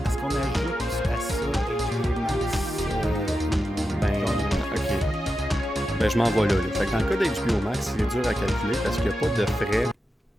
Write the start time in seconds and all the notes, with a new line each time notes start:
Already playing: F4
0.06 A#1 G#3 A#3 G#4 C#5, kick, closed hi-hat, tambourine
0.18 A#3, closed hi-hat
0.30 A#1 C#4, open hi-hat, tambourine
0.43 A#1 F4, closed hi-hat, tambourine
0.55 A#1 G#3 A#4, kick, snare, clap, closed hi-hat, tambourine
0.68 A#3, closed hi-hat
0.80 A#1 C#4 C5, open hi-hat, tambourine
0.92 A#1 F4, closed hi-hat, tambourine
1.05 A#1 G#3 C#5, kick, closed hi-hat, tambourine
1.17 A#3, closed hi-hat
1.29 A#1 C#4 A#4, kick, open hi-hat, tambourine
1.42 A#1 F4, closed hi-hat, tambourine
1.54 A#1 G#3 G#4, kick, snare, clap, closed hi-hat, tambourine
1.67 A#3, closed hi-hat
1.79 A#1 C#4, open hi-hat, tambourine
1.89 A#2 F4 G4, tambourine
2.04 D#2 D#3 G3 D#4 G4, kick, closed hi-hat, tambourine
2.16 A#3, closed hi-hat
2.29 A#1 D#4, open hi-hat, tambourine
2.41 A#1 F4, closed hi-hat, tambourine
2.53 D#1 G3, kick, snare, clap, closed hi-hat, tambourine
2.66 A#3, closed hi-hat
2.78 D#1 D#4 G4, open hi-hat, tambourine
2.91 D#1 F4, closed hi-hat, tambourine
3.03 D#2 G3 D#4, kick, closed hi-hat, tambourine
3.15 A#3, closed hi-hat
3.28 D#2 D#4, open hi-hat, tambourine
3.40 D#2 F4, closed hi-hat, tambourine
3.53 D#2 G3, kick, snare, clap, closed hi-hat, tambourine
3.65 A#3, closed hi-hat
3.77 D#2 D#4, open hi-hat, tambourine
3.90 D#2 F4, closed hi-hat, tambourine
4.02 C#2 G#3 C#4 G#4 D#5, kick, closed hi-hat, tambourine
4.14 C#4, closed hi-hat
4.27 C#2 F4, open hi-hat, tambourine
4.39 C#2 G#4, closed hi-hat, tambourine
4.52 C#2 G#3 C#5, kick, snare, clap, closed hi-hat, tambourine
4.64 C#4, closed hi-hat
4.76 C#2 F4 C#5, open hi-hat, tambourine
4.89 C#2 G#4, closed hi-hat, tambourine
5.01 C#2 G#3 D#5, kick, closed hi-hat, tambourine
5.14 C#4, closed hi-hat
5.26 C#2 F4, kick, open hi-hat, tambourine
5.39 C#2 G#4, closed hi-hat, tambourine
5.51 C#2 G#3 C#5, kick, snare, clap, closed hi-hat, tambourine
5.63 C#4, closed hi-hat
5.76 C#2 F4, open hi-hat, tambourine
5.88 G#1 G#4, tambourine
6.01 G#1 G#3 G4 C5, kick, closed hi-hat, tambourine
6.13 C#4, closed hi-hat
6.25 G#1 F4, open hi-hat, tambourine
6.38 G#1 G#4, closed hi-hat, tambourine
6.50 G#1 G#3 C#5, kick, snare, clap, closed hi-hat, tambourine
6.62 C#4, closed hi-hat
6.75 G#1 F4 C#5, open hi-hat, tambourine
6.87 G#1 G#4, closed hi-hat, tambourine
7.00 C#2 G#3 A#4, kick, closed hi-hat, tambourine
7.12 C#4, closed hi-hat
7.24 C#2 F4, open hi-hat, tambourine
7.37 C#2 G#4, closed hi-hat, tambourine
7.49 C#2 G#3, kick, snare, clap, closed hi-hat, tambourine
7.62 C#4, closed hi-hat
7.74 C#2 F4, open hi-hat, tambourine
7.86 C#2 G#4, tambourine
7.99 A#1 G#3 A#3 F4 G#4 C#5, kick, closed hi-hat, tambourine
8.11 A#3, closed hi-hat
8.24 A#1 C#4, open hi-hat, tambourine
8.36 A#1 F4, closed hi-hat, tambourine
8.48 A#1 G#3 A#4, kick, snare, clap, closed hi-hat, tambourine
8.61 A#3, closed hi-hat
8.73 A#1 C#4 C5, open hi-hat, tambourine
8.86 A#1 F4, closed hi-hat, tambourine
8.98 A#1 G#3 C#5, kick, closed hi-hat, tambourine
9.10 A#3, closed hi-hat
9.23 A#1 C#4, kick, open hi-hat, tambourine
9.35 A#1 F4, closed hi-hat, tambourine
9.47 A#1 G#3 G#4, kick, snare, clap, closed hi-hat, tambourine
9.60 A#3, closed hi-hat
9.72 A#1 C#4, open hi-hat, tambourine
9.85 A#2 F4, tambourine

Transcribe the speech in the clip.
Est-ce qu'on ajoute à ça HBO Max euh, ou ben, genre les profits? Ben, je m'en vais là, là. Fait que dans le cas d'HBO Max, c'est dur à calculer parce qu'il n'y a pas de frais